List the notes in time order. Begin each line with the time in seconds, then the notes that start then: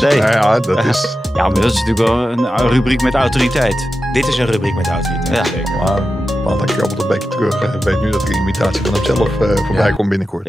0.01 C#3
0.12 D#5 D#6, snare, clap, closed hi-hat
0.17 closed hi-hat
0.22 closed hi-hat
0.27 closed hi-hat
0.33 closed hi-hat
0.42 C#5 C#6, closed hi-hat
0.64 closed hi-hat
0.73 C5 C6
0.94 D#5 D#6, closed hi-hat
1.04 cross-stick
1.24 C#2, closed hi-hat
1.35 C#2 C#5 C#6
1.56 C5 C6, closed hi-hat
1.62 C#2, closed hi-hat
1.69 closed hi-hat
1.76 A#5 A#6, closed hi-hat
1.97 C#3, closed hi-hat
2.07 C#2, cross-stick, closed hi-hat
2.38 C5 C6
2.56 F1 C3 F3 G#3 C4 G#4 C5 C6, closed hi-hat
2.60 F4 G#4
2.69 cross-stick
2.89 F1
2.99 A#5 A#6, closed hi-hat
3.20 F2 G#5 G#6
3.30 F1
3.40 C5 C6, snare, clap, closed hi-hat
3.46 closed hi-hat
3.51 closed hi-hat
3.56 closed hi-hat
3.61 closed hi-hat
3.71 A#5 A#6, closed hi-hat
3.92 closed hi-hat
4.02 G#5 G#6
4.23 C5 C6, closed hi-hat
4.33 cross-stick
4.53 closed hi-hat
4.64 F2 A#5 A#6
4.84 G#5 G#6, closed hi-hat
4.95 D#1
5.05 G5 G6, closed hi-hat
5.26 F2, closed hi-hat
5.36 G#5 G#6, closed hi-hat
5.46 snare, clap
5.56 F1
5.66 A#5 A#6, closed hi-hat
5.84 C2 C3 G3 D#4 D#6, closed hi-hat
5.88 D#4 G4 D#5
5.97 cross-stick
6.18 A#1
6.28 C#5 C#6, closed hi-hat
6.49 C2 C5 C6
6.59 C3
6.69 D#5 D#6, snare, clap, closed hi-hat
6.74 closed hi-hat
6.80 closed hi-hat
6.85 closed hi-hat
6.90 closed hi-hat
7.00 C#5 C#6, closed hi-hat
7.21 closed hi-hat
7.31 C5 C6
7.51 D#5 D#6, closed hi-hat
7.62 cross-stick
7.82 C2, closed hi-hat
7.92 C2 C#5 C#6
8.13 C5 C6, closed hi-hat
8.20 C2, closed hi-hat
8.27 closed hi-hat
8.34 A#5 A#6, closed hi-hat
8.54 C3, closed hi-hat
8.64 C2, cross-stick, closed hi-hat
8.75 snare
8.85 snare
8.95 C5 C6, snare, closed hi-hat
9.06 snare
9.13 G#1 C3 D#3 G#3 C5 C6, closed hi-hat
9.18 D#4 G#4
9.26 cross-stick
9.47 G#1
9.57 A#5 A#6, closed hi-hat
9.78 G#2 G#5 G#6
9.88 G#1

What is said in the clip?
Nee. Nou ja, dat is... Ja, maar dat is natuurlijk wel een rubriek met autoriteit. Dit is een rubriek met autoriteit, Ja. zeker. Maar Van der krabbelt een beetje terug. Hij weet nu dat er een imitatie van hemzelf eh, voorbij Ja. komt binnenkort.